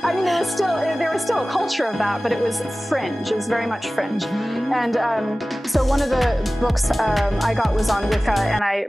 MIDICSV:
0, 0, Header, 1, 5, 480
1, 0, Start_track
1, 0, Key_signature, 4, "major"
1, 0, Tempo, 476190
1, 30, Time_signature, 4, 2, 24, 8
1, 8658, End_track
2, 0, Start_track
2, 0, Title_t, "String section"
2, 0, Program_c, 0, 48
2, 0, Note_on_c, 0, 80, 77
2, 0, Note_on_c, 0, 92, 80
2, 5310, Note_off_c, 0, 80, 0
2, 5310, Note_off_c, 0, 92, 0
2, 5789, Note_on_c, 0, 80, 83
2, 5790, Note_on_c, 0, 92, 86
2, 8658, Note_off_c, 0, 80, 0
2, 8658, Note_off_c, 0, 92, 0
2, 8658, End_track
3, 0, Start_track
3, 0, Title_t, "Grand piano"
3, 0, Program_c, 1, 0
3, 30, Note_on_c, 1, 45, 82
3, 30, Note_on_c, 1, 61, 77
3, 30, Note_on_c, 1, 64, 74
3, 30, Note_on_c, 1, 66, 77
3, 30, Note_on_c, 1, 69, 76
3, 30, Note_on_c, 1, 71, 94
3, 286, Note_off_c, 1, 45, 0
3, 286, Note_off_c, 1, 61, 0
3, 286, Note_off_c, 1, 64, 0
3, 286, Note_off_c, 1, 66, 0
3, 286, Note_off_c, 1, 69, 0
3, 286, Note_off_c, 1, 71, 0
3, 408, Note_on_c, 1, 45, 86
3, 408, Note_on_c, 1, 61, 77
3, 408, Note_on_c, 1, 64, 80
3, 408, Note_on_c, 1, 66, 82
3, 408, Note_on_c, 1, 69, 77
3, 408, Note_on_c, 1, 71, 92
3, 725, Note_off_c, 1, 69, 0
3, 726, Note_off_c, 1, 45, 0
3, 726, Note_off_c, 1, 61, 0
3, 726, Note_off_c, 1, 64, 0
3, 726, Note_off_c, 1, 66, 0
3, 726, Note_off_c, 1, 71, 0
3, 750, Note_on_c, 1, 45, 73
3, 750, Note_on_c, 1, 61, 68
3, 750, Note_on_c, 1, 64, 66
3, 750, Note_on_c, 1, 66, 68
3, 750, Note_on_c, 1, 69, 68
3, 750, Note_on_c, 1, 71, 79
3, 1006, Note_off_c, 1, 45, 0
3, 1006, Note_off_c, 1, 61, 0
3, 1006, Note_off_c, 1, 64, 0
3, 1006, Note_off_c, 1, 66, 0
3, 1006, Note_off_c, 1, 69, 0
3, 1006, Note_off_c, 1, 71, 0
3, 1128, Note_on_c, 1, 45, 73
3, 1128, Note_on_c, 1, 61, 65
3, 1128, Note_on_c, 1, 66, 65
3, 1128, Note_on_c, 1, 76, 81
3, 1129, Note_on_c, 1, 64, 65
3, 1129, Note_on_c, 1, 69, 65
3, 1327, Note_off_c, 1, 45, 0
3, 1327, Note_off_c, 1, 61, 0
3, 1327, Note_off_c, 1, 64, 0
3, 1327, Note_off_c, 1, 66, 0
3, 1327, Note_off_c, 1, 69, 0
3, 1327, Note_off_c, 1, 76, 0
3, 1368, Note_on_c, 1, 45, 74
3, 1368, Note_on_c, 1, 61, 70
3, 1368, Note_on_c, 1, 64, 67
3, 1368, Note_on_c, 1, 66, 69
3, 1368, Note_on_c, 1, 69, 71
3, 1368, Note_on_c, 1, 71, 85
3, 1514, Note_off_c, 1, 45, 0
3, 1514, Note_off_c, 1, 61, 0
3, 1514, Note_off_c, 1, 64, 0
3, 1514, Note_off_c, 1, 69, 0
3, 1515, Note_off_c, 1, 66, 0
3, 1515, Note_off_c, 1, 71, 0
3, 1608, Note_on_c, 1, 61, 80
3, 1608, Note_on_c, 1, 64, 74
3, 1608, Note_on_c, 1, 66, 70
3, 1608, Note_on_c, 1, 69, 74
3, 1608, Note_on_c, 1, 71, 89
3, 1698, Note_off_c, 1, 61, 0
3, 1698, Note_off_c, 1, 64, 0
3, 1698, Note_off_c, 1, 66, 0
3, 1698, Note_off_c, 1, 69, 0
3, 1698, Note_off_c, 1, 71, 0
3, 1949, Note_on_c, 1, 44, 84
3, 1949, Note_on_c, 1, 59, 77
3, 1949, Note_on_c, 1, 63, 80
3, 1949, Note_on_c, 1, 64, 79
3, 1949, Note_on_c, 1, 68, 75
3, 1949, Note_on_c, 1, 71, 91
3, 2205, Note_off_c, 1, 44, 0
3, 2205, Note_off_c, 1, 59, 0
3, 2205, Note_off_c, 1, 63, 0
3, 2205, Note_off_c, 1, 64, 0
3, 2205, Note_off_c, 1, 68, 0
3, 2205, Note_off_c, 1, 71, 0
3, 2328, Note_on_c, 1, 44, 85
3, 2328, Note_on_c, 1, 59, 77
3, 2328, Note_on_c, 1, 63, 81
3, 2328, Note_on_c, 1, 64, 80
3, 2328, Note_on_c, 1, 68, 81
3, 2328, Note_on_c, 1, 71, 94
3, 2645, Note_off_c, 1, 44, 0
3, 2645, Note_off_c, 1, 63, 0
3, 2645, Note_off_c, 1, 64, 0
3, 2645, Note_off_c, 1, 68, 0
3, 2645, Note_off_c, 1, 71, 0
3, 2646, Note_off_c, 1, 59, 0
3, 2670, Note_on_c, 1, 44, 74
3, 2670, Note_on_c, 1, 59, 68
3, 2670, Note_on_c, 1, 63, 68
3, 2670, Note_on_c, 1, 64, 68
3, 2670, Note_on_c, 1, 68, 67
3, 2670, Note_on_c, 1, 71, 81
3, 2926, Note_off_c, 1, 44, 0
3, 2926, Note_off_c, 1, 59, 0
3, 2926, Note_off_c, 1, 63, 0
3, 2926, Note_off_c, 1, 64, 0
3, 2926, Note_off_c, 1, 68, 0
3, 2926, Note_off_c, 1, 71, 0
3, 3048, Note_on_c, 1, 59, 65
3, 3048, Note_on_c, 1, 63, 67
3, 3048, Note_on_c, 1, 64, 65
3, 3048, Note_on_c, 1, 68, 63
3, 3049, Note_on_c, 1, 44, 71
3, 3049, Note_on_c, 1, 75, 78
3, 3247, Note_off_c, 1, 44, 0
3, 3247, Note_off_c, 1, 59, 0
3, 3247, Note_off_c, 1, 63, 0
3, 3247, Note_off_c, 1, 64, 0
3, 3247, Note_off_c, 1, 68, 0
3, 3247, Note_off_c, 1, 75, 0
3, 3288, Note_on_c, 1, 59, 69
3, 3288, Note_on_c, 1, 63, 70
3, 3288, Note_on_c, 1, 68, 69
3, 3288, Note_on_c, 1, 71, 80
3, 3289, Note_on_c, 1, 44, 72
3, 3289, Note_on_c, 1, 64, 69
3, 3434, Note_off_c, 1, 59, 0
3, 3434, Note_off_c, 1, 63, 0
3, 3434, Note_off_c, 1, 68, 0
3, 3434, Note_off_c, 1, 71, 0
3, 3435, Note_off_c, 1, 44, 0
3, 3435, Note_off_c, 1, 64, 0
3, 3529, Note_on_c, 1, 44, 79
3, 3529, Note_on_c, 1, 59, 72
3, 3529, Note_on_c, 1, 63, 75
3, 3529, Note_on_c, 1, 64, 73
3, 3529, Note_on_c, 1, 68, 71
3, 3529, Note_on_c, 1, 71, 87
3, 3675, Note_off_c, 1, 44, 0
3, 3675, Note_off_c, 1, 59, 0
3, 3675, Note_off_c, 1, 63, 0
3, 3675, Note_off_c, 1, 64, 0
3, 3675, Note_off_c, 1, 68, 0
3, 3675, Note_off_c, 1, 71, 0
3, 3870, Note_on_c, 1, 61, 80
3, 3870, Note_on_c, 1, 63, 78
3, 3870, Note_on_c, 1, 64, 78
3, 3870, Note_on_c, 1, 68, 80
3, 3870, Note_on_c, 1, 71, 91
3, 3871, Note_on_c, 1, 49, 85
3, 4126, Note_off_c, 1, 49, 0
3, 4126, Note_off_c, 1, 61, 0
3, 4126, Note_off_c, 1, 63, 0
3, 4126, Note_off_c, 1, 64, 0
3, 4126, Note_off_c, 1, 68, 0
3, 4126, Note_off_c, 1, 71, 0
3, 4249, Note_on_c, 1, 49, 87
3, 4249, Note_on_c, 1, 61, 79
3, 4249, Note_on_c, 1, 63, 78
3, 4249, Note_on_c, 1, 64, 76
3, 4249, Note_on_c, 1, 68, 77
3, 4249, Note_on_c, 1, 71, 97
3, 4566, Note_off_c, 1, 49, 0
3, 4566, Note_off_c, 1, 61, 0
3, 4566, Note_off_c, 1, 63, 0
3, 4566, Note_off_c, 1, 64, 0
3, 4566, Note_off_c, 1, 68, 0
3, 4566, Note_off_c, 1, 71, 0
3, 4589, Note_on_c, 1, 64, 68
3, 4589, Note_on_c, 1, 71, 81
3, 4590, Note_on_c, 1, 49, 72
3, 4590, Note_on_c, 1, 61, 67
3, 4590, Note_on_c, 1, 63, 66
3, 4590, Note_on_c, 1, 68, 69
3, 4845, Note_off_c, 1, 61, 0
3, 4845, Note_off_c, 1, 64, 0
3, 4845, Note_off_c, 1, 68, 0
3, 4845, Note_off_c, 1, 71, 0
3, 4846, Note_off_c, 1, 49, 0
3, 4846, Note_off_c, 1, 63, 0
3, 4968, Note_on_c, 1, 49, 69
3, 4968, Note_on_c, 1, 63, 66
3, 4968, Note_on_c, 1, 64, 66
3, 4968, Note_on_c, 1, 68, 65
3, 4968, Note_on_c, 1, 75, 81
3, 4969, Note_on_c, 1, 61, 65
3, 5167, Note_off_c, 1, 49, 0
3, 5167, Note_off_c, 1, 61, 0
3, 5167, Note_off_c, 1, 63, 0
3, 5167, Note_off_c, 1, 64, 0
3, 5167, Note_off_c, 1, 68, 0
3, 5167, Note_off_c, 1, 75, 0
3, 5208, Note_on_c, 1, 49, 74
3, 5208, Note_on_c, 1, 61, 68
3, 5208, Note_on_c, 1, 63, 68
3, 5208, Note_on_c, 1, 64, 71
3, 5208, Note_on_c, 1, 68, 68
3, 5208, Note_on_c, 1, 71, 83
3, 5354, Note_off_c, 1, 64, 0
3, 5354, Note_off_c, 1, 68, 0
3, 5355, Note_off_c, 1, 49, 0
3, 5355, Note_off_c, 1, 61, 0
3, 5355, Note_off_c, 1, 63, 0
3, 5355, Note_off_c, 1, 71, 0
3, 5449, Note_on_c, 1, 49, 79
3, 5449, Note_on_c, 1, 61, 74
3, 5449, Note_on_c, 1, 63, 74
3, 5449, Note_on_c, 1, 64, 72
3, 5449, Note_on_c, 1, 68, 75
3, 5449, Note_on_c, 1, 71, 86
3, 5595, Note_off_c, 1, 49, 0
3, 5595, Note_off_c, 1, 61, 0
3, 5595, Note_off_c, 1, 63, 0
3, 5595, Note_off_c, 1, 64, 0
3, 5595, Note_off_c, 1, 68, 0
3, 5595, Note_off_c, 1, 71, 0
3, 5790, Note_on_c, 1, 63, 83
3, 5790, Note_on_c, 1, 68, 82
3, 5791, Note_on_c, 1, 52, 86
3, 5791, Note_on_c, 1, 59, 83
3, 5791, Note_on_c, 1, 64, 80
3, 5791, Note_on_c, 1, 71, 97
3, 6046, Note_off_c, 1, 52, 0
3, 6046, Note_off_c, 1, 59, 0
3, 6046, Note_off_c, 1, 63, 0
3, 6046, Note_off_c, 1, 64, 0
3, 6046, Note_off_c, 1, 68, 0
3, 6046, Note_off_c, 1, 71, 0
3, 6169, Note_on_c, 1, 52, 94
3, 6169, Note_on_c, 1, 59, 86
3, 6169, Note_on_c, 1, 63, 84
3, 6169, Note_on_c, 1, 64, 83
3, 6169, Note_on_c, 1, 68, 83
3, 6169, Note_on_c, 1, 71, 104
3, 6486, Note_off_c, 1, 52, 0
3, 6486, Note_off_c, 1, 59, 0
3, 6486, Note_off_c, 1, 63, 0
3, 6486, Note_off_c, 1, 64, 0
3, 6486, Note_off_c, 1, 68, 0
3, 6486, Note_off_c, 1, 71, 0
3, 6510, Note_on_c, 1, 52, 82
3, 6510, Note_on_c, 1, 59, 73
3, 6510, Note_on_c, 1, 63, 70
3, 6510, Note_on_c, 1, 64, 73
3, 6510, Note_on_c, 1, 68, 73
3, 6510, Note_on_c, 1, 71, 86
3, 6766, Note_off_c, 1, 52, 0
3, 6766, Note_off_c, 1, 59, 0
3, 6766, Note_off_c, 1, 63, 0
3, 6766, Note_off_c, 1, 64, 0
3, 6766, Note_off_c, 1, 68, 0
3, 6766, Note_off_c, 1, 71, 0
3, 6889, Note_on_c, 1, 52, 77
3, 6889, Note_on_c, 1, 59, 68
3, 6889, Note_on_c, 1, 63, 71
3, 6889, Note_on_c, 1, 64, 69
3, 6889, Note_on_c, 1, 68, 68
3, 6889, Note_on_c, 1, 75, 87
3, 7087, Note_off_c, 1, 52, 0
3, 7087, Note_off_c, 1, 59, 0
3, 7087, Note_off_c, 1, 63, 0
3, 7087, Note_off_c, 1, 64, 0
3, 7087, Note_off_c, 1, 68, 0
3, 7087, Note_off_c, 1, 75, 0
3, 7129, Note_on_c, 1, 52, 77
3, 7129, Note_on_c, 1, 59, 72
3, 7129, Note_on_c, 1, 63, 74
3, 7129, Note_on_c, 1, 64, 74
3, 7129, Note_on_c, 1, 68, 73
3, 7129, Note_on_c, 1, 71, 89
3, 7275, Note_off_c, 1, 52, 0
3, 7275, Note_off_c, 1, 59, 0
3, 7275, Note_off_c, 1, 63, 0
3, 7275, Note_off_c, 1, 64, 0
3, 7275, Note_off_c, 1, 68, 0
3, 7275, Note_off_c, 1, 71, 0
3, 7369, Note_on_c, 1, 45, 87
3, 7369, Note_on_c, 1, 59, 77
3, 7369, Note_on_c, 1, 63, 80
3, 7369, Note_on_c, 1, 64, 77
3, 7369, Note_on_c, 1, 68, 81
3, 7369, Note_on_c, 1, 71, 94
3, 7458, Note_off_c, 1, 45, 0
3, 7458, Note_off_c, 1, 59, 0
3, 7458, Note_off_c, 1, 63, 0
3, 7458, Note_off_c, 1, 64, 0
3, 7458, Note_off_c, 1, 68, 0
3, 7458, Note_off_c, 1, 71, 0
3, 7711, Note_on_c, 1, 45, 89
3, 7711, Note_on_c, 1, 61, 81
3, 7711, Note_on_c, 1, 64, 84
3, 7711, Note_on_c, 1, 66, 84
3, 7711, Note_on_c, 1, 69, 80
3, 7711, Note_on_c, 1, 71, 99
3, 7966, Note_off_c, 1, 45, 0
3, 7966, Note_off_c, 1, 61, 0
3, 7966, Note_off_c, 1, 64, 0
3, 7966, Note_off_c, 1, 66, 0
3, 7966, Note_off_c, 1, 69, 0
3, 7966, Note_off_c, 1, 71, 0
3, 8089, Note_on_c, 1, 45, 93
3, 8089, Note_on_c, 1, 61, 87
3, 8089, Note_on_c, 1, 64, 86
3, 8089, Note_on_c, 1, 66, 86
3, 8089, Note_on_c, 1, 69, 85
3, 8089, Note_on_c, 1, 71, 103
3, 8406, Note_off_c, 1, 45, 0
3, 8406, Note_off_c, 1, 61, 0
3, 8406, Note_off_c, 1, 64, 0
3, 8406, Note_off_c, 1, 66, 0
3, 8406, Note_off_c, 1, 69, 0
3, 8406, Note_off_c, 1, 71, 0
3, 8431, Note_on_c, 1, 45, 80
3, 8431, Note_on_c, 1, 61, 72
3, 8431, Note_on_c, 1, 64, 71
3, 8431, Note_on_c, 1, 66, 73
3, 8431, Note_on_c, 1, 69, 72
3, 8431, Note_on_c, 1, 71, 87
3, 8658, Note_off_c, 1, 45, 0
3, 8658, Note_off_c, 1, 61, 0
3, 8658, Note_off_c, 1, 64, 0
3, 8658, Note_off_c, 1, 66, 0
3, 8658, Note_off_c, 1, 69, 0
3, 8658, Note_off_c, 1, 71, 0
3, 8658, End_track
4, 0, Start_track
4, 0, Title_t, "Analog synth bass"
4, 0, Program_c, 2, 38
4, 5790, Note_on_c, 2, 28, 101
4, 6085, Note_off_c, 2, 28, 0
4, 6169, Note_on_c, 2, 28, 95
4, 6449, Note_off_c, 2, 28, 0
4, 6510, Note_on_c, 2, 28, 103
4, 6805, Note_off_c, 2, 28, 0
4, 6889, Note_on_c, 2, 35, 99
4, 7024, Note_off_c, 2, 35, 0
4, 7129, Note_on_c, 2, 28, 90
4, 7264, Note_off_c, 2, 28, 0
4, 7369, Note_on_c, 2, 33, 86
4, 7649, Note_off_c, 2, 33, 0
4, 7710, Note_on_c, 2, 33, 105
4, 8005, Note_off_c, 2, 33, 0
4, 8089, Note_on_c, 2, 33, 95
4, 8369, Note_off_c, 2, 33, 0
4, 8431, Note_on_c, 2, 33, 106
4, 8658, Note_off_c, 2, 33, 0
4, 8658, End_track
5, 0, Start_track
5, 0, Title_t, "Drums"
5, 5448, Note_on_c, 9, 38, 51
5, 5549, Note_off_c, 9, 38, 0
5, 5550, Note_on_c, 9, 38, 75
5, 5651, Note_off_c, 9, 38, 0
5, 5689, Note_on_c, 9, 38, 75
5, 5789, Note_off_c, 9, 38, 0
5, 5790, Note_on_c, 9, 36, 119
5, 5790, Note_on_c, 9, 49, 103
5, 5891, Note_off_c, 9, 36, 0
5, 5891, Note_off_c, 9, 49, 0
5, 5928, Note_on_c, 9, 46, 62
5, 6029, Note_off_c, 9, 46, 0
5, 6030, Note_on_c, 9, 46, 105
5, 6131, Note_off_c, 9, 46, 0
5, 6270, Note_on_c, 9, 36, 109
5, 6272, Note_on_c, 9, 39, 123
5, 6371, Note_off_c, 9, 36, 0
5, 6372, Note_off_c, 9, 39, 0
5, 6510, Note_on_c, 9, 46, 105
5, 6611, Note_off_c, 9, 46, 0
5, 6750, Note_on_c, 9, 36, 121
5, 6851, Note_off_c, 9, 36, 0
5, 6990, Note_on_c, 9, 46, 108
5, 7091, Note_off_c, 9, 46, 0
5, 7231, Note_on_c, 9, 36, 106
5, 7232, Note_on_c, 9, 39, 122
5, 7331, Note_off_c, 9, 36, 0
5, 7332, Note_off_c, 9, 39, 0
5, 7470, Note_on_c, 9, 46, 110
5, 7571, Note_off_c, 9, 46, 0
5, 7711, Note_on_c, 9, 36, 126
5, 7811, Note_off_c, 9, 36, 0
5, 7848, Note_on_c, 9, 46, 64
5, 7949, Note_off_c, 9, 46, 0
5, 7950, Note_on_c, 9, 46, 114
5, 8050, Note_off_c, 9, 46, 0
5, 8190, Note_on_c, 9, 36, 108
5, 8192, Note_on_c, 9, 39, 127
5, 8291, Note_off_c, 9, 36, 0
5, 8292, Note_off_c, 9, 39, 0
5, 8430, Note_on_c, 9, 46, 112
5, 8531, Note_off_c, 9, 46, 0
5, 8658, End_track
0, 0, End_of_file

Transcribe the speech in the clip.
i mean there was still there was still a culture of that but it was fringe it was very much fringe mm-hmm. and um, so one of the books um, i got was on wicca and i